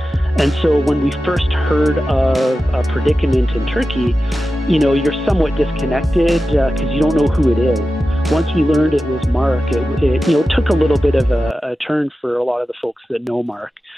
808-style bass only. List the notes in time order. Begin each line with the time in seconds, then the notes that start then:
Already playing: D2
0.14 D2
1.37 D2
2.11 D2
2.60 D2
3.09 D2
3.33 A1
4.07 A1
4.68 B1
4.99 A1
5.30 F#1
6.04 F#1
6.41 A1
6.53 F#1
7.27 D2
8.01 D2
9.23 D2
9.97 D2
10.46 D2
10.95 D2
11.20 A1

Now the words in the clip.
And so when we first heard of a predicament in Turkey, you know, you're somewhat disconnected because uh, you don't know who it is. Once we learned it was Mark, it, it you know took a little bit of a, a turn for a lot of the folks that know Mark